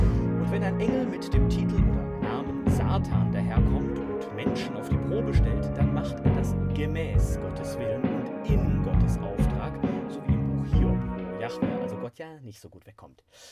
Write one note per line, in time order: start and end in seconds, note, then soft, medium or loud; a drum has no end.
0.00 0.78 A#1 medium
0.00 1.27 F3 medium
0.00 1.28 G#3 medium
0.00 1.28 A#3 medium
0.00 1.28 C#4 medium
0.00 1.29 G#4 medium
0.00 1.77 A#4 loud
0.00 3.53 G#5 medium
0.00 3.53 A#5 medium
0.00 3.53 C#6 medium
0.44 closed hi-hat medium
0.88 snare loud
0.88 closed hi-hat medium
1.31 1.65 A#1 medium
1.31 3.51 F3 medium
1.31 3.51 G#3 medium
1.31 3.52 A#3 medium
1.31 3.52 C#4 medium
1.31 3.53 G#4 medium
1.31 kick loud
1.31 closed hi-hat medium
1.78 1.95 C#2 medium
1.78 kick loud
1.78 closed hi-hat medium
2.22 snare medium
2.22 closed hi-hat medium
2.46 muted slap bass stroke soft
2.46 closed hi-hat medium
2.66 2.99 F1 medium
2.66 snare loud
2.66 closed hi-hat medium
3.11 3.44 A#1 medium
3.11 closed hi-hat medium
3.55 3.74 C#2 medium
3.55 4.85 D3 medium
3.55 4.86 G#3 medium
3.55 4.86 B3 medium
3.55 6.67 B3 medium
3.55 4.86 C#4 medium
3.55 4.87 F4 medium
3.55 3.90 A#4 medium
3.55 6.67 F5 medium
3.55 6.67 D6 medium
3.55 kick loud
3.55 closed hi-hat medium
3.89 3.98 B4 medium
3.97 4.07 A#4 medium
4.01 closed hi-hat medium
4.06 4.17 G#4 medium
4.16 4.25 A#4 medium
4.25 4.92 B4 loud
4.46 snare loud
4.46 closed hi-hat medium
4.90 5.70 C#2 medium
4.90 6.67 D3 medium
4.90 6.67 G#3 medium
4.90 6.68 B3 medium
4.90 6.68 C#4 medium
4.90 6.68 F4 medium
4.90 5.36 C#5 loud
4.90 closed hi-hat medium
5.35 6.24 D5 loud
5.35 kick loud
5.35 closed hi-hat medium
5.80 5.97 C#2 medium
5.80 closed hi-hat medium
6.05 muted slap bass stroke soft
6.05 closed hi-hat medium
6.24 7.94 F#1 medium
6.24 7.15 A#4 medium
6.24 snare loud
6.24 closed hi-hat medium
6.70 10.69 A#4 medium
6.70 10.69 G#5 medium
6.70 10.69 D#6 medium
6.70 closed hi-hat medium
7.13 8.43 D#3 medium
7.13 8.44 G#3 medium
7.13 8.44 A#3 medium
7.13 8.45 C#4 medium
7.13 8.45 F#4 medium
7.13 8.93 C#5 loud
7.13 kick loud
7.13 closed hi-hat medium
7.60 closed hi-hat medium
8.04 snare loud
8.04 closed hi-hat medium
8.47 8.81 F#1 medium
8.47 10.67 D#3 medium
8.47 10.68 G#3 medium
8.47 10.68 A#3 medium
8.47 10.68 C#4 medium
8.47 10.69 F#4 medium
8.47 kick loud
8.47 closed hi-hat medium
8.93 9.10 A#1 medium
8.93 kick loud
8.93 closed hi-hat medium
9.38 9.55 C#2 medium
9.38 kick medium
9.38 snare medium
9.38 closed hi-hat medium
9.62 closed hi-hat medium
9.83 snare loud
9.83 closed hi-hat medium
10.28 10.60 C#2 medium
10.28 closed hi-hat medium
10.71 10.90 B1 medium
10.71 12.02 F#3 medium
10.71 12.02 B3 medium
10.71 12.03 D#4 medium
10.71 12.03 F#4 medium
10.71 11.44 A#4 loud
10.71 12.05 A#5 medium
10.71 12.05 D#6 medium
10.71 kick loud
10.71 closed hi-hat medium
11.18 closed hi-hat medium
11.43 12.05 B4 loud
11.62 snare loud
11.62 closed hi-hat medium